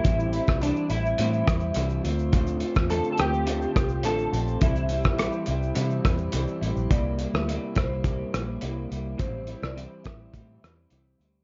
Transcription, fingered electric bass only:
\new Staff \with { instrumentName = "Fingered electric bass" } { \clef bass \time 4/4 \key c \mixolydian \tempo 4 = 105 a,,8. c,8 r16 a,,8 a,8 e,8 c,8 d,8~ | d,8. e,8 r16 d,4 c,8 a,,8 bes,,8 | c,8. bes,,8 r16 c,8 c8 e,8 c,16 r16 a,,16 bes,,16 | c,8. d,8 r16 c,4 bes,,8 c,8 c,8 |
a,,8. c,8 r16 a,,8 a,8 e,8 c,8 d,8 | }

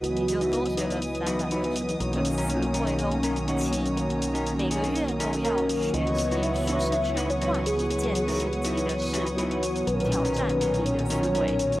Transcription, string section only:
\new Staff \with { instrumentName = "String section" } { \time 4/4 \key cis \dorian \tempo 4 = 122 << { dis'''1~ | dis'''1~ | dis'''1 | cis'''1~ |
cis'''1 | r1 | } \\ { <b' gis''>1 | <cis'' ais''>1~ | <cis'' ais''>1 | <b' fis'' dis'''>1~ |
<b' fis'' dis'''>1 | <cis'' ais''>1 | } >> }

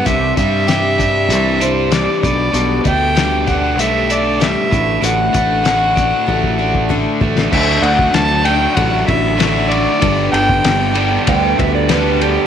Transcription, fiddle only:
\new Staff \with { instrumentName = "Fiddle" } { \time 4/4 \key g \major \tempo 4 = 96 e''8 e''2 c''8 d''8 d''8~ | d''8 g''4 fis''8 e''8 d''8 e''4 | fis''2. r4 | e''8 fis''8 a''8 g''8 fis''8 e''4 d''8~ |
d''8 g''4. r2 | }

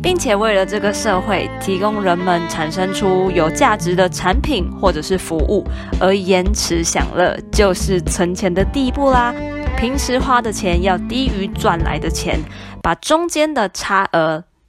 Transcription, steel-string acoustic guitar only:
\new Staff \with { instrumentName = "Steel-string acoustic guitar" } { \clef bass \time 4/4 \key g \mixolydian \tempo 4 = 112 << { <g b d' b'>8 b'4. r8 c''4 r8 | a4. <f d' f' a'>8 a'2 | r8 g'4. e'2 | r8 aes'4. ees'2 |
<g b d' b'>8 b'4. r8 a'4 r8 | g'4. <f d' f' a'>8 a'4 r8 b'8 | } \\ { g,4. g8 a,4. a,8~ | a,8 b,8 cis8 d4. e8 d8 | c4. g4 g,8 b,8 a,8 | aes,4. aes4 ees8 bes,8 aes,8 |
g,4. g8 a,4. a,8~ | a,4 a8 d4. g,4 | } >> }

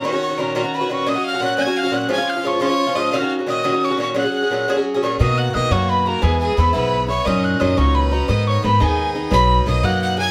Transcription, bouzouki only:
\new Staff \with { instrumentName = "Bouzouki" } { \time 6/8 \key fis \major \tempo 4. = 116 <ais, dis cis' fis'>16 <dis cis' fis'>8 <dis cis' fis'>16 <ais, dis cis' fis'>8 <ais, dis cis' fis'>16 <dis cis' fis'>8 <dis cis' fis'>16 <ais, dis cis' fis'>8 | <ais, fis cis' fis'>16 <fis cis' fis'>8 <fis cis' fis'>16 <ais, fis cis' fis'>8 <ais, fis cis' fis'>16 <fis cis' fis'>8 <fis cis' fis'>16 <ais, fis cis' fis'>8 | <gis, eis cis' eis'>16 <eis cis' eis'>8 <eis cis' eis'>16 <gis, eis cis' eis'>8 <gis, eis cis' eis'>16 <eis cis' eis'>8 <eis cis' eis'>16 <gis, eis cis' eis'>8 | <ais, dis cis' fis'>16 <dis cis' fis'>8 <dis cis' fis'>16 <ais, dis cis' fis'>8 <ais, dis cis' fis'>16 <dis cis' fis'>8 <dis cis' fis'>16 <ais, dis cis' fis'>8 |
<ais, fis cis' gis'>16 <fis cis' gis'>8 <fis cis' gis'>16 <ais, fis cis' gis'>8 <ais, fis cis' gis'>16 <fis cis' gis'>8 <fis cis' gis'>16 <ais, fis cis' gis'>8 | \key b \major <b, dis ais fis'>4 <b, dis ais fis'>8 <b, dis ais fis'>4 <dis ais fis'>8 | <gis, e b e'>4 <gis, e b e'>8 <gis, e b e'>4 <e b e'>8 | <ais, fis cis' dis'>4 <ais, fis cis' dis'>8 <ais, fis cis' dis'>4 <fis cis' dis'>8 |
<gis, dis b dis'>4 <gis, dis b dis'>8 <gis, dis b dis'>4 <dis b dis'>8 | <b, fis dis'>4 <b, fis ais dis'>8 <b, fis ais dis'>4 <fis ais dis'>8 | }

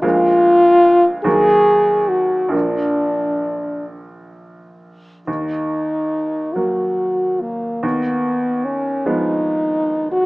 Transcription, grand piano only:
\new Staff \with { instrumentName = "Grand piano" } { \clef bass \time 6/8 \key ees \minor \tempo 4. = 47 <d, f aes bes>4. <ees, ges bes>4. | <bes,, f bes>2. | ees,4. <ges bes>4. | ees,4. <f aes ces'>4. | }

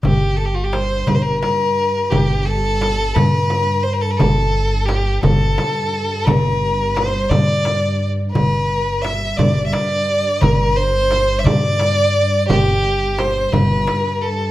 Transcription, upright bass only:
\new Staff \with { instrumentName = "Upright bass" } { \clef bass \time 6/8 \tempo 4. = 58 g,,4. g,,8 r4 | g,,4. g,4. | g,,4. g,,8 r4 | g,,4. g,4. |
g,,4. g,,8 r4 | g,,4. g,4. | g,,4. g,,8 r4 | }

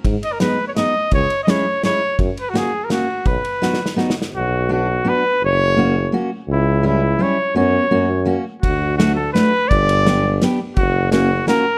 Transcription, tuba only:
\new Staff \with { instrumentName = "Tuba" } { \clef bass \time 3/4 \key b \major \tempo 4 = 168 gis,8 r2 r8 | cis,8 r2 r8 | fis,8 r2 r8 | b,,8 r2 r8 |
\key b \minor b,,2. | fis,,2. | cis,2. | fis,4 fis,2 |
d,2. | g,,2. | fis,,2. | }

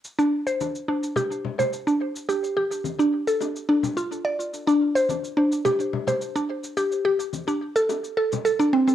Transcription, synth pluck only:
\new Staff \with { instrumentName = "Synth pluck" } { \time 4/4 \key d \minor \tempo 4 = 107 r16 d'16 r16 c''16 r8 d'16 r16 g'8. c''16 r16 d'16 r8 | g'8 g'16 r8 d'16 r16 a'8. d'8 f'8 d''8~ | d''16 d'16 r16 c''16 r8 d'16 r16 g'8. c''16 r16 d'16 r8 | g'8 g'16 r8 d'16 r16 a'8. a'16 r16 a'16 d'16 c'16 c'16 | }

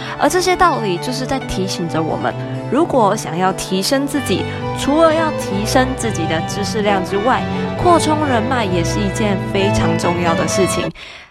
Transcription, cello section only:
\new Staff \with { instrumentName = "Cello section" } { \clef bass \time 3/4 \key g \major \tempo 4 = 133 d4 d4 d4 | b,4 b,4 c4 | d4 d4 d4 | g,4 b,4 a,4 |
b,4 g,4 fis,4 | e,4 fis,4 a,4 | g,4 b,4 a,4 | a,4 fis,4 e,4 | }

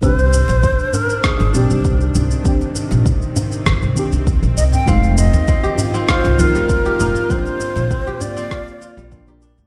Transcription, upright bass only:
\new Staff \with { instrumentName = "Upright bass" } { \clef bass \time 4/4 \key c \minor \tempo 4 = 99 c,8. bes,,16 r4 r16 g,,16 bes,,16 c,8. c,16 r16 | r8. bes,,16 r4 g,,16 c,16 r16 c,16 r16 bes,,16 c,16 r16 | f,,8. ees,16 r4 r16 c,16 ees,16 f,,8. f,,16 r16 | r8. bes,,16 r4. r16 bes,,4 d,16 | }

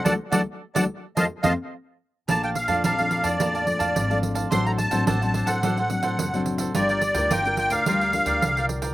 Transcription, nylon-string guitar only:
\new Staff \with { instrumentName = "Nylon-string guitar" } { \time 4/4 \key f \mixolydian \tempo 4 = 108 << { <fis a d'>16 r16 <fis a d'>16 r8 <fis a d'>16 r8 <f a c'>16 r16 <f a c'>16 r4 r16 | \key bes \major <f a d'>8 r16 <f a d'>8 <f a d'>8. <f a d'>8 <f a d'>8. <f a d'>8. | <fis c' d'>8. <fis c' d'>8 <fis c' d'>8. <fis c' d'>16 r16 <fis c' d'>8. <fis c' d'>8. | <d' f' bes'>8 r16 <d' f' bes'>8 <d' f' bes'>8. <d' f' bes'>16 r16 <d' f' bes'>8 r16 <d' f' bes'>8. | } \\ { r1 | bes,4 f,4 bes,4 f,4 | a,4 a,4 a,4 a,4 | g4 d4 g4 d4 | } >> }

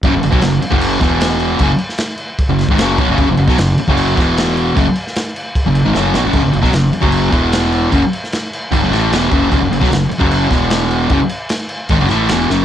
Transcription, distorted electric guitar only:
\new Staff \with { instrumentName = "Distorted electric guitar" } { \clef bass \time 4/4 \key fis \minor \tempo 4 = 152 <fis, cis>16 <fis, cis>16 <fis, cis>16 <b, fis>16 <fis, cis>8 r16 <fis, cis fis>8. <e, b, e>4. | <fis, cis>16 r2 <fis, cis>8 <gis, dis>16 <fis, cis fis>8 <b, fis>16 <fis, cis>16 | <fis, cis>16 <fis, cis>16 <fis, cis>16 <b, fis>16 <fis, cis>8 r16 <fis, cis fis>8. <e, b, e>4. | <fis, cis>16 r2 <fis, cis>8 <gis, dis>16 <fis, cis fis>8 <b, fis>16 <fis, cis>16 |
<fis, cis>16 <fis, cis>16 <fis, cis>16 <b, fis>16 <fis, cis>8 r16 <fis, cis fis>8. <e, b, e>4. | <fis, cis>16 r4. r16 <gis, dis>16 <fis, cis>16 <a, e a>8 <e, b, e>8 <fis, cis fis>8 | <fis, cis>16 <fis, cis>16 <fis, cis>16 <b, fis>16 <fis, cis>8 r16 <fis, cis fis>8. <e, b, e>4. | <fis, cis>16 r4. r16 <gis, dis>16 <fis, cis>16 <a, e a>8 <e, b, e>8 <fis, cis fis>8 | }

